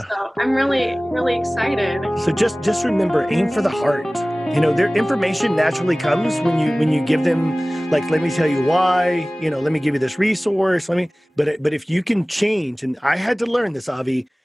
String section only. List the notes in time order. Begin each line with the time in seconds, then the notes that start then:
0.37 F2 C3 G#3
3.73 A#2 F3 C#4
5.40 C3 D#3 D#4
7.08 F3 C4 G#4